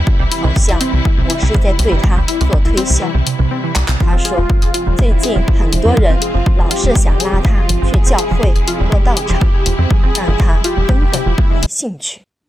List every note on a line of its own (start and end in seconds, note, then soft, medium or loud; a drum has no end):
0.00 3.96 C3 medium
0.00 3.96 E3 medium
0.00 3.96 G3 medium
0.00 3.96 E4 medium
0.07 0.18 C3 medium
0.07 kick loud
0.19 0.27 C2 medium
0.19 0.24 G3 loud
0.31 0.43 E4 medium
0.31 open hi-hat loud
0.44 0.52 C2 medium
0.44 0.48 C3 loud
0.56 0.63 C3 medium
0.56 kick loud
0.69 0.76 C2 medium
0.69 0.76 E4 medium
0.69 open hi-hat medium
0.81 0.92 C4 medium
0.81 open hi-hat loud
0.93 1.01 C2 medium
0.93 1.00 C3 medium
1.05 1.13 E3 medium
1.05 kick loud
1.18 1.25 C2 medium
1.18 1.22 C3 medium
1.30 1.41 E4 medium
1.30 open hi-hat medium
1.42 1.50 C2 medium
1.42 1.47 C3 loud
1.54 1.62 C3 loud
1.54 kick loud
1.67 1.74 E4 medium
1.79 1.87 C2 medium
1.79 1.86 C3 medium
1.79 open hi-hat loud
1.92 1.99 G1 medium
1.92 2.02 G3 medium
2.04 2.15 C3 medium
2.04 kick loud
2.16 2.24 C#2 medium
2.16 2.20 G3 loud
2.28 2.39 E4 medium
2.28 open hi-hat loud
2.41 2.48 C#2 medium
2.41 2.45 C3 loud
2.41 open hi-hat medium
2.53 2.60 C3 medium
2.53 kick loud
2.65 2.73 C2 medium
2.65 2.72 E4 medium
2.77 2.88 C4 loud
2.77 open hi-hat loud
2.90 2.98 C2 medium
2.90 2.97 C3 medium
3.02 3.09 E3 medium
3.14 3.22 C2 medium
3.14 3.19 C3 medium
3.27 3.34 C3 medium
3.27 open hi-hat loud
3.39 3.47 C2 medium
3.39 3.50 C3 loud
3.51 3.59 C4 medium
3.64 3.71 E3 medium
3.76 3.84 C2 medium
3.76 3.83 G3 medium
3.76 clap medium
3.76 open hi-hat loud
3.88 3.96 C2 medium
3.88 3.95 C3 medium
3.88 clap medium
4.00 11.66 C3 medium
4.00 4.11 F3 medium
4.00 11.66 F3 medium
4.00 11.66 G#3 medium
4.00 7.90 C4 medium
4.00 4.89 F4 loud
4.00 kick loud
4.13 4.20 F1 medium
4.13 4.17 C4 loud
4.25 4.36 G#4 medium
4.25 open hi-hat loud
4.37 4.45 F1 medium
4.37 4.42 F3 loud
4.50 4.57 F3 medium
4.50 kick loud
4.62 4.70 F1 medium
4.62 4.69 G#4 medium
4.62 open hi-hat medium
4.74 4.85 F4 loud
4.74 open hi-hat loud
4.87 4.94 F1 medium
4.87 4.94 G3 medium
4.99 5.06 G#3 medium
4.99 5.87 E4 loud
4.99 kick loud
5.11 5.19 F1 medium
5.11 5.16 G3 medium
5.23 5.34 G#4 medium
5.23 open hi-hat loud
5.36 5.43 F1 medium
5.36 5.40 F3 loud
5.48 5.55 F3 loud
5.48 kick loud
5.61 5.68 G#4 medium
5.72 5.80 F1 medium
5.72 5.80 F3 medium
5.72 open hi-hat loud
5.85 5.93 F2 medium
5.85 5.96 C4 medium
5.97 6.08 F3 medium
5.97 6.61 F4 loud
5.97 kick loud
6.10 6.17 G1 medium
6.10 6.14 C4 loud
6.22 6.33 G#4 medium
6.22 open hi-hat loud
6.34 6.42 G1 medium
6.34 6.38 F3 loud
6.46 6.54 F3 medium
6.46 kick loud
6.59 6.66 F1 medium
6.59 6.66 G#4 medium
6.71 6.82 F4 loud
6.71 7.35 G4 loud
6.71 open hi-hat loud
6.83 6.91 F1 medium
6.83 6.91 G3 medium
6.95 7.03 G#3 medium
6.95 kick loud
7.08 7.16 F1 medium
7.08 7.12 G3 medium
7.20 7.31 G#4 medium
7.20 open hi-hat loud
7.33 7.40 F1 medium
7.33 7.37 F3 loud
7.45 7.52 F3 loud
7.45 7.90 F4 medium
7.45 kick loud
7.57 7.64 G#4 medium
7.69 7.77 G#1 medium
7.69 7.77 F3 medium
7.69 open hi-hat loud
7.82 7.89 G#1 medium
7.82 7.92 C4 medium
7.94 8.05 F3 medium
7.94 11.66 E4 medium
7.94 8.83 G#4 loud
7.94 kick loud
8.06 8.14 F1 medium
8.06 8.11 C4 loud
8.18 8.30 G#4 medium
8.18 open hi-hat loud
8.31 8.38 F1 medium
8.31 8.35 F3 medium
8.43 8.50 F3 medium
8.43 kick loud
8.55 8.63 F1 medium
8.55 8.63 G#4 medium
8.55 open hi-hat medium
8.68 8.79 F4 loud
8.68 open hi-hat loud
8.80 8.88 F1 medium
8.80 8.87 G3 medium
8.92 9.00 G#3 medium
8.92 9.81 G4 loud
8.92 kick loud
9.05 9.12 F1 medium
9.05 9.09 G3 medium
9.17 9.28 G#4 medium
9.17 open hi-hat loud
9.29 9.37 F1 medium
9.29 9.34 F3 loud
9.41 9.49 F3 loud
9.41 kick loud
9.54 9.61 G#4 medium
9.66 9.74 F1 medium
9.66 9.73 F3 medium
9.66 open hi-hat loud
9.78 9.86 F2 medium
9.78 9.89 C4 medium
9.90 10.02 F3 medium
9.90 10.55 G#4 loud
9.90 kick loud
10.03 10.11 G1 medium
10.03 10.07 C4 loud
10.15 10.26 G#4 medium
10.15 open hi-hat loud
10.28 10.35 G1 medium
10.28 10.32 F3 loud
10.40 10.47 F3 medium
10.40 kick loud
10.52 10.60 F1 medium
10.52 10.59 G#4 medium
10.64 10.75 F4 loud
10.64 11.28 G4 loud
10.64 open hi-hat loud
10.77 10.84 F1 medium
10.77 10.84 G3 medium
10.89 10.96 G#3 medium
10.89 kick loud
11.01 11.09 F1 medium
11.01 11.06 G3 medium
11.14 11.21 C3 loud
11.14 open hi-hat loud
11.26 11.34 F1 medium
11.26 11.33 F3 medium
11.38 11.46 G#3 medium
11.38 11.66 E4 medium
11.38 kick loud
11.51 11.58 G#3 medium
11.63 11.66 F1 medium
11.63 11.66 G#3 medium
11.63 open hi-hat loud